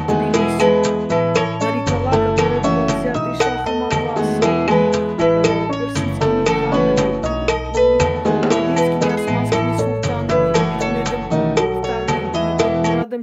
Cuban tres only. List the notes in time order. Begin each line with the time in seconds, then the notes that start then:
0.36 G#4
0.61 B4
1.10 B4
1.36 C#5
1.62 A4
2.39 C#5
2.64 E5
3.14 E5
3.41 F#5
3.66 D#5
4.45 G#4
4.71 B4
5.21 B4
5.47 A4
5.73 C#5
6.48 A4
6.74 B4
7.25 C#5
7.50 D#5
7.77 B4
8.52 C#5
8.77 B4
9.03 G#4
9.09 A4
9.17 G#4
9.54 A4
10.31 B4
10.57 C#5
10.82 A4
11.84 C#5
12.35 D#5
12.86 C#5